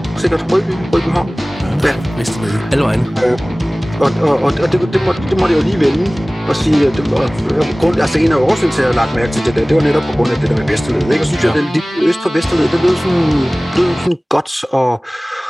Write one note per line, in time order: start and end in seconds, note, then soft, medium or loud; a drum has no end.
0.04 0.18 A1 medium
0.04 0.15 A2 medium
0.04 0.14 E3 medium
0.04 kick loud
0.04 ride medium
0.16 0.25 A2 medium
0.16 0.25 E3 medium
0.26 0.40 A1 medium
0.26 0.37 A2 medium
0.26 0.36 E3 medium
0.26 kick medium
0.26 ride medium
0.37 0.48 A2 medium
0.37 0.49 E3 medium
0.48 0.62 A1 medium
0.48 0.69 A2 medium
0.48 0.70 E3 medium
0.48 snare loud
0.48 ride medium
0.70 0.84 B1 medium
0.70 0.84 A2 medium
0.70 0.83 E3 medium
0.70 ride medium
0.84 0.94 A2 medium
0.84 0.94 E3 medium
0.93 1.21 C2 medium
0.93 1.04 C3 medium
0.93 1.04 G3 medium
0.93 1.04 C4 medium
0.93 kick loud
0.93 ride medium
1.06 1.16 C3 medium
1.06 1.15 G3 medium
1.16 1.27 C3 medium
1.16 1.27 G3 medium
1.16 kick medium
1.16 ride medium
1.28 1.38 C3 medium
1.28 1.38 G3 medium
1.38 1.52 G1 medium
1.38 1.59 G2 medium
1.38 1.60 D3 medium
1.38 1.60 G3 loud
1.38 snare loud
1.38 ride loud
1.60 1.74 F1 medium
1.60 1.71 G2 medium
1.60 1.71 D3 medium
1.60 kick medium
1.60 ride medium
1.72 1.83 G2 medium
1.72 1.82 D3 medium
1.82 1.96 A1 medium
1.82 1.93 A2 medium
1.82 1.92 E3 loud
1.82 1.93 A3 medium
1.82 kick loud
1.82 ride medium
1.94 2.05 A2 medium
1.94 2.05 E3 medium
2.05 2.19 A1 medium
2.05 2.16 A2 medium
2.05 2.16 E3 medium
2.05 kick medium
2.05 ride medium
2.17 2.27 A2 medium
2.17 2.27 E3 medium
2.27 2.41 A1 medium
2.27 2.48 A2 medium
2.27 2.48 E3 medium
2.27 snare loud
2.27 ride medium
2.49 2.64 A1 medium
2.49 2.60 A2 medium
2.49 2.59 E3 medium
2.49 ride medium
2.60 2.70 A2 medium
2.60 2.71 E3 medium
2.71 2.99 A1 medium
2.71 2.81 A2 medium
2.71 2.81 E3 medium
2.71 kick loud
2.71 ride medium
2.82 2.93 A2 medium
2.82 2.93 E3 medium
2.93 3.04 A2 medium
2.93 3.04 E3 medium
2.93 kick medium
2.93 ride medium
3.05 3.16 A2 medium
3.05 3.16 E3 medium
3.16 3.30 A1 medium
3.16 3.37 A2 medium
3.16 3.37 E3 medium
3.16 snare loud
3.16 ride medium
3.38 3.52 G1 medium
3.38 3.49 A2 medium
3.38 3.49 E3 medium
3.38 kick medium
3.38 ride medium
3.50 3.61 A2 medium
3.50 3.61 E3 medium
3.60 3.75 A1 medium
3.60 3.72 A2 medium
3.60 3.71 E3 medium
3.60 kick loud
3.60 ride medium
3.72 3.82 A2 medium
3.72 3.81 E3 medium
3.82 3.96 A1 medium
3.82 3.93 A2 medium
3.82 3.92 E3 medium
3.82 kick medium
3.82 ride medium
3.93 4.04 A2 medium
3.93 4.04 E3 medium
4.05 4.19 A1 medium
4.05 4.25 A2 medium
4.05 4.25 E3 medium
4.05 snare loud
4.05 ride medium
4.27 4.41 A1 medium
4.27 4.37 A2 medium
4.27 4.37 E3 medium
4.27 ride medium
4.38 4.47 A2 medium
4.38 4.48 E3 medium
4.49 4.78 D2 medium
4.49 4.59 A2 medium
4.49 4.59 E3 medium
4.49 kick loud
4.49 snare medium
4.60 4.70 A2 medium
4.60 4.69 E3 medium
4.60 snare medium
4.71 4.80 A2 medium
4.71 4.79 E3 medium
4.71 high tom medium
4.81 4.93 A2 medium
4.81 4.93 E3 medium
4.81 high tom medium
4.94 5.08 C2 medium
4.94 5.15 C3 medium
4.94 5.15 G3 medium
4.94 5.15 C4 loud
4.94 mid tom medium
5.06 mid tom medium
5.16 5.31 A1 medium
5.16 5.26 C3 medium
5.16 5.26 G3 medium
5.16 floor tom medium
5.27 5.38 C3 medium
5.27 5.39 G3 medium
5.27 floor tom medium
5.38 5.60 A1 loud
5.38 5.60 A2 medium
5.38 kick loud
5.38 crash loud
5.61 5.71 A1 medium
5.61 5.71 A2 medium
5.61 kick medium
5.61 ride medium
5.72 5.83 A1 medium
5.72 5.83 A2 medium
5.72 kick medium
5.83 5.93 E2 medium
5.83 5.93 E3 loud
5.83 snare loud
5.83 ride loud
5.94 6.04 A1 medium
5.94 6.05 A2 medium
5.94 kick medium
6.05 6.16 A1 medium
6.05 6.16 A2 medium
6.05 kick medium
6.05 ride medium
6.17 6.27 A1 medium
6.17 6.27 A2 medium
6.17 kick medium
6.28 6.59 A1 loud
6.28 6.60 A2 medium
6.28 kick loud
6.28 ride loud
6.50 ride medium
6.61 6.71 A1 medium
6.61 6.72 A2 medium
6.61 kick medium
6.72 6.82 G2 medium
6.72 6.82 G3 loud
6.72 snare loud
6.72 ride loud
6.83 6.93 A1 medium
6.83 6.93 A2 medium
6.83 kick medium
6.94 7.04 A1 medium
6.94 7.04 A2 medium
6.94 kick medium
6.94 ride medium
7.05 7.15 A1 medium
7.05 7.15 A2 medium
7.05 kick loud
7.05 snare soft
7.16 7.26 A1 medium
7.16 7.26 A2 loud
7.16 kick loud
7.16 ride medium
7.27 7.37 A1 medium
7.27 7.37 A2 medium
7.27 kick medium
7.38 7.48 A1 medium
7.38 7.48 A2 medium
7.38 kick medium
7.38 ride medium
7.49 7.59 A1 medium
7.49 7.60 A2 medium
7.49 kick medium
7.59 7.70 D2 loud
7.59 7.70 D3 loud
7.59 snare loud
7.59 ride loud
7.71 7.81 A1 medium
7.71 7.82 A2 medium
7.71 kick medium
7.82 7.92 A1 medium
7.82 7.93 A2 medium
7.82 kick loud
7.82 ride medium
7.93 8.03 A1 medium
7.93 8.05 A2 medium
7.93 kick medium
8.04 8.15 E2 medium
8.04 8.15 E3 medium
8.04 kick medium
8.04 ride loud
8.15 8.25 A1 medium
8.15 8.25 A2 medium
8.15 kick medium
8.26 8.47 A1 medium
8.26 8.44 A2 medium
8.26 kick medium
8.26 ride medium
8.48 8.89 A1 medium
8.48 8.91 A2 loud
8.48 snare loud
8.48 ride loud
8.70 ride medium
8.92 9.13 D2 medium
8.92 9.13 D3 loud
8.92 kick loud
8.92 crash loud
9.14 9.24 D2 medium
9.14 9.24 D3 medium
9.14 kick loud
9.14 ride medium
9.25 9.35 D2 medium
9.25 9.36 D3 medium
9.25 kick medium
9.36 9.46 A2 loud
9.36 9.47 A3 loud
9.36 snare loud
9.36 ride loud
9.46 9.57 D2 medium
9.46 9.58 D3 medium
9.46 kick medium
9.57 9.68 D2 medium
9.57 9.69 D3 medium
9.57 kick loud
9.57 ride medium
9.69 9.79 D2 medium
9.69 9.81 D3 medium
9.69 kick medium
9.80 10.11 D2 medium
9.80 10.13 D3 medium
9.80 kick medium
9.80 ride loud
10.02 ride medium
10.13 10.22 D2 medium
10.13 10.25 D3 medium
10.13 kick medium
10.23 10.34 C3 medium
10.23 10.35 C4 loud
10.23 snare loud
10.23 ride loud
10.35 10.45 D2 medium
10.35 10.45 D3 medium
10.35 kick medium
10.46 10.56 D2 medium
10.46 10.57 D3 medium
10.46 kick medium
10.46 ride medium
10.57 10.67 D2 medium
10.57 10.67 D3 medium
10.57 kick medium
10.67 10.78 D2 loud
10.67 10.78 D3 loud
10.67 kick medium
10.67 ride loud
10.78 10.89 D2 medium
10.78 10.89 D3 medium
10.78 kick medium
10.89 11.00 D2 medium
10.89 11.00 D3 medium
10.89 kick medium
10.89 ride medium
11.01 11.10 D2 medium
11.01 11.12 D3 medium
11.01 kick medium
11.11 11.22 G2 loud
11.11 11.22 G3 loud
11.11 snare loud
11.11 ride medium
11.23 11.33 D2 medium
11.23 11.33 D3 medium
11.23 kick medium
11.33 11.54 F2 medium
11.33 11.77 F3 loud
11.33 kick medium
11.33 ride medium
11.79 12.00 G3 loud
12.00 12.43 A3 loud
12.43 12.62 F1 medium
12.43 12.51 F3 medium
12.43 12.52 A3 medium
12.43 kick loud
12.43 crash loud
12.43 crash medium
12.52 12.59 F3 medium
12.52 12.60 A3 medium
12.59 12.66 F3 medium
12.59 12.67 A3 medium
12.65 12.84 F1 medium
12.65 12.74 F3 medium
12.65 12.75 A3 medium
12.65 crash medium
12.75 12.82 F3 medium
12.75 12.83 A3 medium
12.82 12.89 F3 medium
12.82 12.90 A3 medium
12.87 13.06 F1 loud
12.87 12.97 F3 medium
12.87 12.98 A3 medium
12.87 snare loud
12.87 crash medium
12.97 13.05 F3 medium
12.97 13.06 A3 medium
13.05 13.12 F3 medium
13.05 13.13 A3 medium
13.09 13.28 F1 medium
13.09 13.20 F3 medium
13.09 crash medium
13.13 13.20 A3 medium
13.20 13.27 F3 medium
13.20 13.28 A3 medium
13.28 13.68 F1 loud
13.28 13.35 F3 medium
13.28 13.36 A3 medium
13.28 kick medium
13.28 crash medium
13.36 13.42 F3 medium
13.36 13.42 A3 medium
13.43 13.50 F3 medium
13.43 13.50 A3 medium
13.51 13.58 F3 medium
13.51 13.59 A3 medium
13.51 kick medium
13.51 crash medium
13.59 13.65 F3 medium
13.59 13.66 A3 medium
13.65 13.73 F3 medium
13.65 13.74 A3 medium
13.74 13.94 F1 loud
13.74 13.81 F3 medium
13.74 13.81 A3 medium
13.74 snare loud
13.74 crash medium
13.82 13.88 F3 medium
13.82 13.88 A3 medium
13.89 13.96 F3 medium
13.89 13.96 A3 medium
13.96 14.08 F1 medium
13.96 14.03 F3 medium
13.96 14.04 A3 medium
13.96 crash medium
14.04 14.08 F3 medium
14.04 14.08 A3 medium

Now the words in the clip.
Sikkert Rødby. Rødby Havn. Ja. Ja. Vesterled, alle vegne. Og, og, og, og det, det, måtte, det måtte jeg jo lige vende og sige, at og, og grund, altså en af årsagen til, at jeg har lagt mærke til det der, det var netop på grund af det der med Vesterled. Ikke? Og synes Ja. jeg, at det øst for Vesterled, det lød sådan, lød sådan godt og,